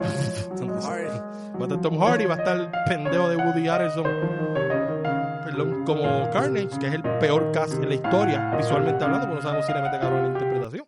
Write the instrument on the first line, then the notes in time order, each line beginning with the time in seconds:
grand piano
0.00 F3 C#5
0.51 F#3
0.68 G#3
0.87 A#3
1.03 G#3
1.54 F#3
1.73 F3
1.90 D#3
2.06 F3 C#5
2.39 D#5
2.73 F5
3.05 C#3 C#5
3.39 F#5
3.72 D#5
4.05 D#3 C5
4.22 F3
4.39 D#3
4.55 C3 C#5
4.70 C#3 D#5
4.87 D#3
5.05 C#3 F5
5.54 C3
5.71 C#3
5.88 D#3
6.04 A#2 F5
6.37 C3
6.72 C#3
7.04 A#2 D#5
7.36 D#3
7.71 C3
8.04 A2 F5
8.21 F#5
8.35 F5
8.52 A#2 D#5
8.70 C3 F5
8.86 F#5
9.02 C#3 F5
9.52 D#5
9.68 F5
9.85 F#5
10.02 C3 F4
10.35 G4